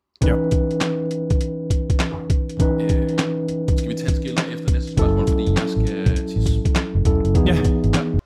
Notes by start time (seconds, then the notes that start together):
0.21 E3 C#4 D#4 B4, kick, closed hi-hat
0.51 kick, closed hi-hat
0.71 closed hi-hat
0.81 snare, clap, closed hi-hat
1.11 closed hi-hat
1.30 kick, closed hi-hat
1.41 closed hi-hat
1.70 kick, closed hi-hat
1.90 kick, closed hi-hat
2.00 snare, clap, closed hi-hat
2.30 kick, closed hi-hat
2.49 closed hi-hat
2.59 E3 C#4 D#4 B4, kick, closed hi-hat
2.89 kick, closed hi-hat
3.09 closed hi-hat
3.18 snare, clap, closed hi-hat
3.48 closed hi-hat
3.68 kick, closed hi-hat
3.78 closed hi-hat
4.08 kick, closed hi-hat
4.28 closed hi-hat
4.37 snare, clap, closed hi-hat
4.68 kick, closed hi-hat
4.87 closed hi-hat
4.97 F#1 F#3 C#4 E4 A4, kick, closed hi-hat
5.27 kick, closed hi-hat
5.47 F#1, closed hi-hat
5.57 snare, clap, closed hi-hat
5.76 A1
5.87 closed hi-hat
6.06 B1, kick, closed hi-hat
6.16 muted fingered electric bass stroke, closed hi-hat
6.36 A1
6.46 kick, closed hi-hat
6.65 kick, closed hi-hat
6.75 snare, clap, closed hi-hat
6.95 F#1
7.05 E1 F#3 C#4 E4 A4, kick, closed hi-hat
7.25 F#1, closed hi-hat
7.34 E1 E3 B3 D#4 G#4, kick, closed hi-hat
7.64 kick, closed hi-hat
7.84 G#1, closed hi-hat
7.94 snare, clap, closed hi-hat
8.13 F#1